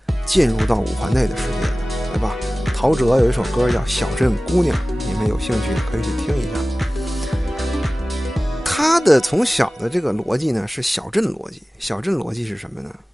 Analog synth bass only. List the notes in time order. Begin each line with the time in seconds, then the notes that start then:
0.35 E1
0.75 B1
1.12 E1
1.38 E1
1.78 E1
2.41 G1
2.82 D1
3.19 G1
3.45 G1
3.85 G1
4.48 B1
4.89 F#1
5.26 B1
5.52 B1
5.92 B1
6.55 C2
6.96 G1
7.33 C2
7.59 C2
7.99 C2
8.36 E1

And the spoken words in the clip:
进入到五环内的世界的，对吧？陶喆有一首歌叫《小镇姑娘》，你们有兴趣可以去听一下。他的从小的这个逻辑呢，是小镇逻辑。小镇逻辑是什么呢？